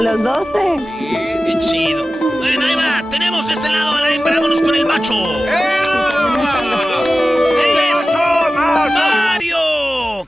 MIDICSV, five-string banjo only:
0, 0, Header, 1, 2, 480
1, 0, Start_track
1, 0, Tempo, 700935
1, 71, Time_signature, 2, 2, 24, 8
1, 1512, Tempo, 684932
1, 3912, Tempo, 694444
1, 6517, End_track
2, 0, Start_track
2, 0, Title_t, "Five-string banjo"
2, 0, Program_c, 0, 105
2, 58, Note_on_c, 0, 74, 65
2, 533, Note_on_c, 0, 69, 55
2, 756, Note_off_c, 0, 74, 0
2, 785, Note_on_c, 0, 76, 68
2, 790, Note_off_c, 0, 69, 0
2, 1141, Note_off_c, 0, 76, 0
2, 1149, Note_on_c, 0, 76, 60
2, 1267, Note_off_c, 0, 76, 0
2, 1269, Note_on_c, 0, 74, 62
2, 1454, Note_off_c, 0, 74, 0
2, 1462, Note_on_c, 0, 74, 47
2, 1511, Note_off_c, 0, 74, 0
2, 1515, Note_on_c, 0, 72, 64
2, 1765, Note_off_c, 0, 72, 0
2, 1769, Note_on_c, 0, 74, 73
2, 1889, Note_on_c, 0, 57, 32
2, 1900, Note_on_c, 0, 60, 33
2, 1911, Note_on_c, 0, 62, 38
2, 1942, Note_off_c, 0, 60, 0
2, 1945, Note_on_c, 0, 64, 46
2, 1966, Note_on_c, 0, 67, 49
2, 1971, Note_off_c, 0, 62, 0
2, 1974, Note_on_c, 0, 69, 66
2, 1979, Note_off_c, 0, 57, 0
2, 2010, Note_off_c, 0, 74, 0
2, 2043, Note_off_c, 0, 64, 0
2, 2065, Note_off_c, 0, 67, 0
2, 2419, Note_off_c, 0, 69, 0
2, 2421, Note_on_c, 0, 74, 54
2, 2462, Note_off_c, 0, 74, 0
2, 2464, Note_on_c, 0, 72, 68
2, 2694, Note_off_c, 0, 72, 0
2, 2709, Note_on_c, 0, 74, 73
2, 2942, Note_off_c, 0, 74, 0
2, 2945, Note_on_c, 0, 76, 85
2, 3020, Note_off_c, 0, 76, 0
2, 3029, Note_on_c, 0, 76, 54
2, 3052, Note_off_c, 0, 76, 0
2, 3055, Note_on_c, 0, 74, 66
2, 3163, Note_off_c, 0, 74, 0
2, 3171, Note_on_c, 0, 74, 73
2, 3359, Note_off_c, 0, 74, 0
2, 3370, Note_on_c, 0, 72, 46
2, 3414, Note_on_c, 0, 69, 70
2, 3425, Note_off_c, 0, 72, 0
2, 3642, Note_on_c, 0, 72, 68
2, 3669, Note_off_c, 0, 69, 0
2, 3843, Note_off_c, 0, 72, 0
2, 3846, Note_on_c, 0, 76, 54
2, 3887, Note_off_c, 0, 76, 0
2, 3890, Note_on_c, 0, 74, 75
2, 4840, Note_off_c, 0, 74, 0
2, 4871, Note_on_c, 0, 76, 78
2, 4986, Note_off_c, 0, 76, 0
2, 4989, Note_on_c, 0, 74, 63
2, 5104, Note_off_c, 0, 74, 0
2, 5113, Note_on_c, 0, 74, 72
2, 5199, Note_off_c, 0, 74, 0
2, 5207, Note_on_c, 0, 74, 76
2, 5524, Note_off_c, 0, 74, 0
2, 5563, Note_on_c, 0, 79, 53
2, 5601, Note_off_c, 0, 79, 0
2, 5603, Note_on_c, 0, 76, 73
2, 5776, Note_off_c, 0, 76, 0
2, 5784, Note_on_c, 0, 76, 61
2, 5833, Note_on_c, 0, 74, 74
2, 5836, Note_off_c, 0, 76, 0
2, 6022, Note_on_c, 0, 81, 57
2, 6033, Note_off_c, 0, 74, 0
2, 6068, Note_off_c, 0, 81, 0
2, 6071, Note_on_c, 0, 79, 78
2, 6304, Note_on_c, 0, 69, 70
2, 6318, Note_off_c, 0, 79, 0
2, 6517, Note_off_c, 0, 69, 0
2, 6517, End_track
0, 0, End_of_file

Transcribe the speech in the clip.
los 12. Qué chido. Bueno, ahí va. Tenemos de este lado a la hembra. Vámonos con el macho. ¡Él es Mario!